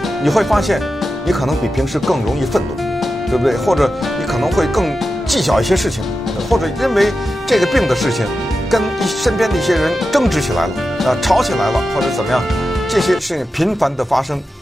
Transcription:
Already playing: tonewheel organ D3 A#3 G4
0.01 baritone saxophone F2, grand piano A#3 D4 G4, snare, closed hi-hat
0.05 tenor saxophone F4
0.27 upright bass A#1, baritone saxophone F2, tenor saxophone D4, snare, closed hi-hat
0.40 upright bass F#1, snare
0.52 upright bass G1, baritone saxophone G2, grand piano A#3 D4 G4, tenor saxophone C4, kick, closed hi-hat
0.77 upright bass D2, tenor saxophone D4, closed hi-hat
1.02 grand piano A#3 D4 F4, snare, closed hi-hat
1.15 muted upright bass stroke
1.27 upright bass C2, baritone saxophone G2, kick, closed hi-hat
1.51 upright bass A#1, baritone saxophone A#2, grand piano A#3 D4 G4, kick, closed hi-hat
1.77 kick, closed hi-hat
1.90 upright bass D2, snare
2.02 grand piano A#3 D4 G4, snare, closed hi-hat
2.26 upright bass F1, grand piano A3 D4 F4, tonewheel organ A3 F4, kick, snare, closed hi-hat
2.41 snare
2.53 baritone saxophone D2, closed hi-hat
2.78 upright bass F1, tenor saxophone F4, closed hi-hat
3.01 upright bass G1, grand piano A3 D4 F4, snare, closed hi-hat
3.27 upright bass F1, tenor saxophone F4, kick, closed hi-hat
3.51 upright bass G1, grand piano A3 D4 F4, tenor saxophone C4, closed hi-hat
3.77 upright bass A1, kick, closed hi-hat
4.01 baritone saxophone F2, grand piano A3 D4 F4, tenor saxophone D4, snare, closed hi-hat
4.27 upright bass G1, baritone saxophone D2, tenor saxophone F4, open hi-hat
4.38 upright bass E1, closed hi-hat
4.51 upright bass F1, baritone saxophone D2, grand piano A3 D4 F4, tenor saxophone G4, kick, closed hi-hat
4.76 upright bass A1, tenor saxophone F4, kick, closed hi-hat
5.01 grand piano A3 D4 F4, snare, closed hi-hat
5.15 muted upright bass stroke
5.26 upright bass G1, baritone saxophone D2, kick, closed hi-hat
5.50 upright bass F1, baritone saxophone F2, grand piano A3 D4 F4, kick, closed hi-hat
5.76 upright bass F1, kick, closed hi-hat
5.88 snare
6.00 grand piano A3 D4 F4, snare
6.26 upright bass F#1, snare
6.39 snare
6.51 upright bass G1, baritone saxophone G2, tonewheel organ D3 A#3 G4, grand piano A#3 D4 G4, violin section A#4 A#5, kick, closed hi-hat
6.64 closed hi-hat
6.75 upright bass A1, tenor saxophone G4, closed hi-hat
7.00 upright bass G1, grand piano A#3 D4 G4, snare, closed hi-hat
7.26 upright bass A1, tenor saxophone G4, kick, closed hi-hat
7.50 upright bass A#1, grand piano A#3 D4 G4, tenor saxophone C5, closed hi-hat
7.76 upright bass A1, kick, closed hi-hat
7.88 snare
8.00 baritone saxophone F2, grand piano A#3 D4 G4, tenor saxophone A#4, snare, closed hi-hat
8.25 upright bass A#1, baritone saxophone F2, tenor saxophone G4, snare, closed hi-hat
8.38 upright bass F#1, snare
8.50 upright bass G1, baritone saxophone G2, grand piano A#3 D4 A#4, kick, closed hi-hat
8.76 upright bass D2, tenor saxophone G4, closed hi-hat
8.99 grand piano A#3 D4 G4, snare, closed hi-hat
9.13 muted upright bass stroke
9.25 upright bass A#1, baritone saxophone G2, tenor saxophone G4, kick, closed hi-hat
9.50 upright bass G1, baritone saxophone A#2, grand piano A#3 D4 G4, tenor saxophone C5, kick, closed hi-hat
9.75 upright bass A#1, violin section D5 D6, kick, closed hi-hat
9.99 grand piano A#3 D4 G4, tenor saxophone A#4, snare, closed hi-hat
10.24 upright bass F1, tonewheel organ F3 C4 A4, grand piano A3 C4 F4, tenor saxophone G4, violin section F5 F6, kick, snare, open hi-hat
10.38 closed hi-hat
10.51 baritone saxophone F2, closed hi-hat
10.75 upright bass F1, tenor saxophone D4, closed hi-hat
10.99 upright bass G1, grand piano A3 C4 F4, snare, closed hi-hat
11.25 upright bass F1, tenor saxophone D4, kick, closed hi-hat
11.49 upright bass A1, grand piano A3 C4 F4, tenor saxophone G4, closed hi-hat
11.75 upright bass A#1, kick, closed hi-hat
11.99 baritone saxophone G2, grand piano A3 C4 F4, tenor saxophone F4, snare, closed hi-hat
12.18 tenor saxophone G#4
12.24 upright bass A1, baritone saxophone D2, tenor saxophone A4, closed hi-hat
12.38 upright bass E1
12.49 upright bass F1, baritone saxophone F2, grand piano A3 C4 F4, kick, closed hi-hat
12.75 upright bass C2, kick, closed hi-hat
12.99 grand piano A3 C4 F4, snare, closed hi-hat
13.13 muted upright bass stroke

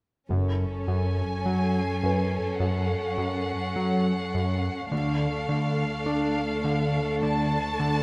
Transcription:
0.30 double bass section F#1, analog synth bass F#2, cello section F#2, violin section C#4 A4 C#6
0.87 analog synth bass F#2, violin section G#5
1.45 analog synth bass F#3, violin section C7
2.03 analog synth bass F#2, felt piano B4
2.60 analog synth bass F#2, violin section F#5
3.18 analog synth bass F#2
3.76 analog synth bass F#3
4.35 analog synth bass F#2
4.91 cello section D2, double bass section D2, analog synth bass D3, violin section D4 A4 F5
5.49 analog synth bass D3
6.06 analog synth bass D4
6.64 analog synth bass D3
7.23 analog synth bass D3, violin section A5
7.80 analog synth bass D3

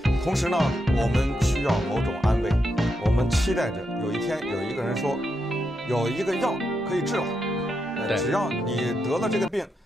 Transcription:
0.05 fm bass C2, analog polysynth G#3 C4 F4 G4, clean electric guitar G#4, kick
0.33 fm bass C2
0.46 analog polysynth G#3 C4 F4 G4, clean electric guitar C5
0.60 fm bass C2, clean electric guitar A#4, snare
0.87 fm bass C2, analog polysynth G#3 C4 F4 G#4, clean electric guitar G4, kick
1.01 fm bass C2
1.14 fm bass C2, clean electric guitar G#4, kick
1.28 analog polysynth G#3 C4 F4 G4
1.42 fm bass C2, kick
1.56 clean electric guitar C5
1.69 fm bass G#1, analog polysynth G#3 C4 F4 G4, clean electric guitar A#4, snare
1.96 fm bass C2, clean electric guitar F4
2.24 fm bass A#1, analog polysynth F3 A#3 D4 F4, kick
2.51 fm bass A#1, kick
2.65 analog polysynth F3 A#3 D4 F4, clean electric guitar A4
2.78 fm bass A#1, clean electric guitar A#4, snare
3.05 fm bass A#1, analog polysynth F3 A#3 D4 F4, kick
3.19 fm bass A#1
3.33 clean electric guitar F4, kick, snare
3.46 analog polysynth F3 A#3 D4 F4
3.87 analog polysynth F3 A#3 D4 F4
4.15 clean electric guitar G4
4.42 analog synth pad D3 C4 E4, analog polysynth G3 C4 D4 E4 G4, clean electric guitar A4
4.83 analog polysynth G3 C4 D4 E4 G4
4.97 clean electric guitar G4
5.24 clean electric guitar G4
5.51 clean electric guitar E4
5.78 clean electric guitar E4
6.06 clean electric guitar E4
6.33 analog polysynth G3 C4 D4 E4 G4, clean electric guitar F4
6.60 analog synth pad D3 A#3 G4, analog polysynth G3 A#3 D4 G4 A#4, clean electric guitar G4
7.01 analog polysynth G3 A#3 D4 G4 A#4
7.14 clean electric guitar F4
7.42 clean electric guitar F4
7.69 clean electric guitar D4
7.96 analog polysynth G3 A#3 D4 G4 A#4, clean electric guitar D4
8.51 analog polysynth A2 F3 A3 C4 F4 A4, analog synth pad C3 A3 F4, clean electric guitar F4
8.78 clean electric guitar G4
9.19 analog polysynth A2 F3 A3 C4 F4 A4
9.33 clean electric guitar F4

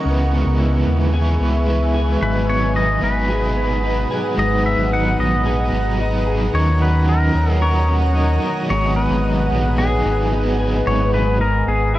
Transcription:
Already playing: clean electric guitar C#4 D#4 A#4
0.03 sub bass C#2, overdriven electric guitar C#3 G#3 B3, clean electric guitar C#3, ambient pad B4 E5 G#5 C#6
0.09 overdriven electric guitar E4 B4
0.32 clean electric guitar B3
0.46 sub bass C#2
0.59 clean electric guitar E4
0.87 sub bass D#2, clean electric guitar B3
1.12 overdriven electric guitar G#3 B3 E4, clean electric guitar G#4
1.17 overdriven electric guitar B4
1.40 sub bass C#2, clean electric guitar B3
1.66 overdriven electric guitar G#3 B3 E4, clean electric guitar E4
1.71 overdriven electric guitar B4
1.94 clean electric guitar G#4
2.20 sub bass G#1, overdriven electric guitar G#2 D#3 F#3 B3 D#4 B4, clean electric guitar G#2, pedal steel guitar B4, ambient pad F#5 D#6
2.49 clean electric guitar B3, pedal steel guitar C#5
2.75 clean electric guitar D#4, pedal steel guitar D#5
3.01 sub bass G#1, clean electric guitar B3, overdriven electric guitar B3 D#4 B4, pedal steel guitar B4
3.05 overdriven electric guitar F#3
3.28 overdriven electric guitar F#3 B3 D#4, clean electric guitar G#4
3.32 overdriven electric guitar B4
3.57 clean electric guitar B3
3.82 overdriven electric guitar F#3 B3 D#4, clean electric guitar D#4
3.86 overdriven electric guitar B4
4.11 clean electric guitar G#4
4.35 sub bass G#1, overdriven electric guitar G#2 D#3 F#3, clean electric guitar G#2, ambient pad A#5
4.39 overdriven electric guitar B3 D#4 B4, pedal steel guitar D#5
4.65 clean electric guitar B3, pedal steel guitar E5
4.78 sub bass G#1
4.92 clean electric guitar D#4, pedal steel guitar F#5
5.19 sub bass A#1, clean electric guitar B3, pedal steel guitar D#5
5.44 overdriven electric guitar F#3 B3 D#4, clean electric guitar G#4
5.49 overdriven electric guitar B4
5.72 sub bass G#1, clean electric guitar B3
5.98 overdriven electric guitar F#3 B3 D#4, clean electric guitar D#4
6.02 overdriven electric guitar B4
6.27 clean electric guitar G#4
6.53 sub bass D#2, overdriven electric guitar D#3 F#3 C#4 D#4 A#4, clean electric guitar D#3, ambient pad C#5 A#5 D#6, pedal steel guitar C#5
6.81 clean electric guitar C#4, pedal steel guitar B4
7.08 clean electric guitar D#4, pedal steel guitar A#4
7.33 sub bass D#2, clean electric guitar C#4, overdriven electric guitar D#4 A#4
7.38 overdriven electric guitar C#4
7.52 pedal steel guitar G#4
7.60 overdriven electric guitar F#3 C#4 D#4, clean electric guitar A#4, pedal steel guitar C#5
7.65 overdriven electric guitar A#4
7.88 clean electric guitar C#4
8.14 overdriven electric guitar F#3 C#4 D#4, clean electric guitar D#4
8.19 overdriven electric guitar A#4
8.42 clean electric guitar A#4
8.69 sub bass G#1, overdriven electric guitar G#2 D#3 F#3 B3 D#4 G#4, clean electric guitar G#2, ambient pad B4 G#5, pedal steel guitar C#5
8.96 clean electric guitar B3, pedal steel guitar B4
9.10 sub bass G#1
9.24 clean electric guitar D#4
9.50 sub bass A#1, clean electric guitar B3, overdriven electric guitar B3 D#4 G#4
9.54 overdriven electric guitar F#3
9.76 overdriven electric guitar F#3 B3 D#4, pedal steel guitar G#4, clean electric guitar G#4
9.81 overdriven electric guitar G#4
10.05 sub bass G#1, clean electric guitar B3
10.31 overdriven electric guitar F#3 B3 D#4, clean electric guitar D#4
10.35 overdriven electric guitar G#4
10.59 clean electric guitar G#4
10.86 sub bass G#1, clean electric guitar G#2, ambient pad B4 F#5 G#5 D#6, pedal steel guitar C#5
11.13 clean electric guitar B3, pedal steel guitar B4
11.40 clean electric guitar D#4, pedal steel guitar A#4
11.67 sub bass G#1, clean electric guitar B3, pedal steel guitar G#4
11.94 pedal steel guitar F#4, clean electric guitar G#4

